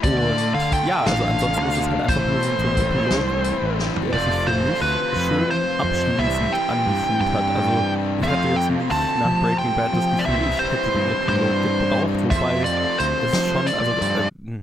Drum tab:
HH |x-x-x-x-x-x-|x-x-x-x-x---|------------|------------|
SD |------o-----|------o---o-|------------|------------|
FT |------------|-----------o|------------|------------|
BD |o---o-------|o---o-------|------------|------------|

HH |------------|------------|x-x-x-x-x-x-|
SD |------------|------------|------o-----|
FT |------------|------------|------------|
BD |------------|------------|o-----------|